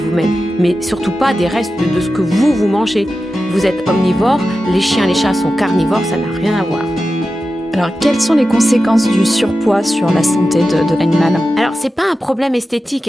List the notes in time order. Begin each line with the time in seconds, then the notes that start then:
Already playing: G#3 B3 E4 G#4
0.22 G#3 B3 E4 G#4
1.00 B3 E4 G#4
1.26 G#3 B3 E4 G#4
1.52 B3 E4 G#4
1.78 B2 F#3 B3 D#4 B4
2.30 F#3 B3 D#4 B4
3.08 B3 D#4 B4
3.33 F#3 B3 D#4 B4
3.59 B3 D#4 B4
3.86 F#2 C#3 F#3 A3 C#4 A4
4.38 F#3 A3 C#4 A4
4.64 F#3 A3 C#4 A4
4.90 F#2 C#3 F#3 A3 C#4 A4
5.16 F#3 A3 C#4 A4
5.67 F#3 A3 C#4 A4
5.94 E3 B3 E4 G#4
6.45 E3 B3 E4 G#4
6.71 B3 E4 G#4
6.96 E3 B3 E4 G#4
7.22 B3 E4 G#4
7.74 B3 E4 G#4
8.00 A3 C#4 E4 B4
8.52 A3 C#4 E4 B4
9.04 A3 C#4 E4 B4
9.30 C#4 E4 B4
9.82 A3 D4 A4
10.08 B2 F#3 A3 D4 A4
10.59 F#3 A3 D4 A4
10.86 A3 D4 A4
11.12 B2 F#3 A3 D4 A4
11.37 A3 D4 A4